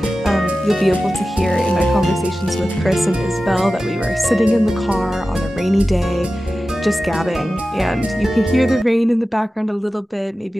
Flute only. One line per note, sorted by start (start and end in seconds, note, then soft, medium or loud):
0.03 0.27 C#5 medium
0.26 0.49 D#5 medium
0.47 0.71 C#5 medium
0.70 0.94 D#5 medium
0.92 1.16 F#5 loud
1.14 1.38 G#5 loud
1.36 2.69 A5 loud
2.91 3.14 A4 medium
3.13 3.58 A#4 medium
3.57 3.79 F5 medium
3.80 4.02 F5 medium
4.01 4.46 D#5 loud
4.45 4.69 C#5 medium
4.68 5.57 A#4 medium
6.69 7.32 D#5 medium
7.36 7.42 F#5 medium
7.59 7.82 G#5 loud
7.80 8.05 F5 medium
8.03 8.24 D#5 medium
8.24 8.82 D#5 medium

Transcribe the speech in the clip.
Um, you'll be able to hear in my conversations with Chris and Isobel that we were sitting in the car on a rainy day just gabbing and you can hear the rain in the background a little bit maybe